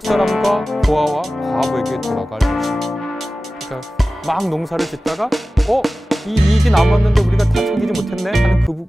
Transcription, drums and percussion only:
0.05 closed hi-hat
0.28 closed hi-hat
0.44 closed hi-hat
0.66 closed hi-hat
0.83 kick, cross-stick, closed hi-hat
1.07 closed hi-hat
1.24 closed hi-hat
1.63 closed hi-hat
1.86 closed hi-hat
2.03 closed hi-hat
2.41 kick, cross-stick, closed hi-hat
2.63 closed hi-hat
2.82 closed hi-hat
3.21 closed hi-hat
3.44 closed hi-hat
3.61 closed hi-hat
3.83 closed hi-hat
3.99 kick, cross-stick, closed hi-hat
4.24 closed hi-hat
4.40 closed hi-hat
4.79 snare
5.06 snare
5.32 snare
5.57 kick, snare
5.84 snare
6.11 snare
6.36 crash, low conga
6.60 closed hi-hat
6.77 closed hi-hat
7.16 kick, cross-stick, closed hi-hat, high conga
7.39 closed hi-hat
7.54 closed hi-hat, high conga
7.77 high conga
7.94 closed hi-hat, low conga
8.18 closed hi-hat
8.34 closed hi-hat, low conga

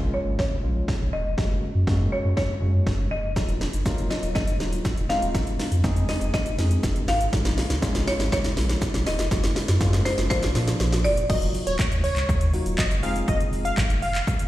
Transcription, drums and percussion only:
0.39 kick, snare
0.88 kick, snare
1.38 kick, snare
1.87 kick, snare
2.37 kick, snare
2.87 kick, snare
3.36 kick, snare, shaker
3.49 closed hi-hat, shaker
3.61 snare, shaker
3.73 closed hi-hat, shaker
3.86 kick, snare, shaker
3.98 closed hi-hat, shaker
4.11 snare, shaker
4.23 closed hi-hat, shaker
4.35 kick, snare, shaker
4.48 closed hi-hat, shaker
4.60 snare, shaker
4.73 closed hi-hat, shaker
4.85 kick, snare, shaker
4.98 closed hi-hat, shaker
5.10 snare, shaker
5.22 closed hi-hat, shaker
5.35 kick, snare, shaker
5.47 closed hi-hat, shaker
5.59 snare, open hi-hat, shaker
5.72 closed hi-hat, shaker
5.84 kick, snare, shaker
5.96 closed hi-hat, shaker
6.09 snare, open hi-hat, shaker
6.21 closed hi-hat, shaker
6.34 kick, snare, shaker
6.46 closed hi-hat, shaker
6.58 snare, open hi-hat, shaker
6.71 closed hi-hat, shaker
6.83 kick, snare, shaker
6.96 closed hi-hat, shaker
7.08 snare, open hi-hat, shaker
7.21 closed hi-hat, shaker
7.33 kick, snare, shaker
7.45 snare, closed hi-hat, shaker
7.58 snare, open hi-hat, shaker
7.70 snare, closed hi-hat, shaker
7.82 kick, snare, shaker
7.95 snare, closed hi-hat, shaker
8.07 snare, open hi-hat, shaker
8.20 snare, closed hi-hat, shaker
8.32 kick, snare, shaker
8.44 snare, closed hi-hat, shaker
8.57 snare, open hi-hat, shaker
8.69 snare, closed hi-hat, shaker
8.82 kick, snare, shaker
8.94 snare, closed hi-hat, shaker
9.06 snare, open hi-hat, shaker
9.19 snare, closed hi-hat, shaker
9.31 kick, snare, shaker
9.44 snare, closed hi-hat, shaker
9.56 snare, open hi-hat, shaker
9.68 snare, closed hi-hat, shaker
9.81 kick, snare, shaker
9.93 snare, closed hi-hat, shaker
10.05 snare, open hi-hat, shaker
10.18 snare, closed hi-hat, shaker
10.30 kick, snare, shaker
10.43 snare, closed hi-hat, shaker
10.55 snare, open hi-hat, shaker
10.68 snare, closed hi-hat, shaker
10.80 snare, shaker
10.93 snare, closed hi-hat, shaker
11.05 open hi-hat, shaker
11.17 closed hi-hat, shaker
11.30 kick, crash, shaker
11.42 closed hi-hat, shaker
11.54 open hi-hat, shaker
11.67 closed hi-hat, shaker
11.79 kick, clap, shaker
11.92 closed hi-hat, shaker
12.04 open hi-hat, shaker
12.16 clap, closed hi-hat, shaker
12.29 kick, shaker
12.41 closed hi-hat, shaker
12.54 open hi-hat, shaker
12.66 closed hi-hat, shaker
12.78 kick, clap, shaker
12.91 closed hi-hat, shaker
13.03 open hi-hat, shaker
13.16 closed hi-hat, shaker
13.28 kick, shaker
13.40 closed hi-hat, shaker
13.53 open hi-hat, shaker
13.65 closed hi-hat, shaker
13.77 kick, clap, shaker
13.90 closed hi-hat, shaker
14.02 open hi-hat, shaker
14.15 clap, closed hi-hat, shaker
14.27 kick, shaker
14.39 closed hi-hat, shaker

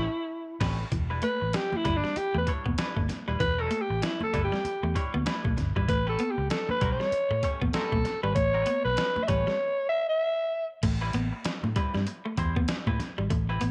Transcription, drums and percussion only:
0.61 kick, snare, crash
0.92 kick, closed hi-hat
1.22 closed hi-hat, muted conga, high conga
1.53 snare, closed hi-hat
1.72 high conga, low conga
1.85 kick, closed hi-hat
2.05 snare
2.16 closed hi-hat, muted conga
2.47 kick, closed hi-hat, muted conga
2.66 kick, high conga
2.78 snare, closed hi-hat, muted conga
2.97 kick, high conga
3.09 snare, closed hi-hat, low conga
3.40 kick, closed hi-hat
3.71 closed hi-hat, muted conga, high conga
4.02 snare, closed hi-hat
4.21 high conga, low conga
4.34 kick, closed hi-hat
4.54 snare
4.65 closed hi-hat, muted conga
4.96 kick, closed hi-hat, muted conga
5.14 high conga
5.26 snare, closed hi-hat
5.45 kick, high conga
5.57 kick, snare, closed hi-hat, muted conga, low conga
5.76 kick
5.88 kick, closed hi-hat
6.18 closed hi-hat, muted conga, high conga
6.50 snare, closed hi-hat, muted conga
6.69 high conga, low conga
6.81 kick, closed hi-hat
7.01 snare
7.12 closed hi-hat
7.43 kick, closed hi-hat
7.62 kick, high conga
7.73 snare, closed hi-hat
7.92 kick, high conga
8.05 snare, closed hi-hat, muted conga, low conga
8.36 kick, closed hi-hat
8.66 closed hi-hat, muted conga, high conga
8.97 snare, closed hi-hat, muted conga
9.16 high conga, low conga
9.28 kick, closed hi-hat
9.48 snare
10.83 kick, closed hi-hat, crash, muted conga
11.13 closed hi-hat, muted conga, high conga
11.45 snare, closed hi-hat
11.64 high conga, low conga
11.76 kick, closed hi-hat, muted conga
11.94 snare, low conga
12.07 closed hi-hat, muted conga
12.37 kick, closed hi-hat
12.56 kick, high conga
12.68 snare, closed hi-hat, muted conga
12.87 kick, high conga
13.00 snare, closed hi-hat, muted conga, low conga
13.30 kick, closed hi-hat, muted conga
13.60 closed hi-hat, muted conga, high conga

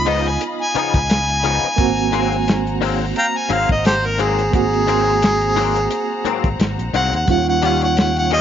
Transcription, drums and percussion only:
0.06 open hi-hat
0.26 closed hi-hat
0.41 closed hi-hat
0.75 closed hi-hat
0.94 kick, closed hi-hat
1.10 snare, closed hi-hat
1.29 closed hi-hat
1.45 closed hi-hat
1.63 closed hi-hat
1.78 kick, closed hi-hat
2.13 closed hi-hat
2.32 closed hi-hat
2.48 snare, closed hi-hat
2.67 closed hi-hat
2.82 open hi-hat
3.16 closed hi-hat
3.50 closed hi-hat
3.69 kick
3.85 snare, closed hi-hat
4.04 closed hi-hat
4.20 closed hi-hat
4.39 closed hi-hat
4.53 kick, closed hi-hat
4.73 closed hi-hat
4.88 closed hi-hat
5.22 snare, closed hi-hat
5.41 closed hi-hat
5.56 open hi-hat
5.76 closed hi-hat
5.91 closed hi-hat
6.25 closed hi-hat
6.44 kick, closed hi-hat
6.60 snare, closed hi-hat
6.79 closed hi-hat
6.94 closed hi-hat
7.13 closed hi-hat
7.28 kick, closed hi-hat
7.62 closed hi-hat
7.82 closed hi-hat
7.97 snare, closed hi-hat
8.17 closed hi-hat
8.31 open hi-hat

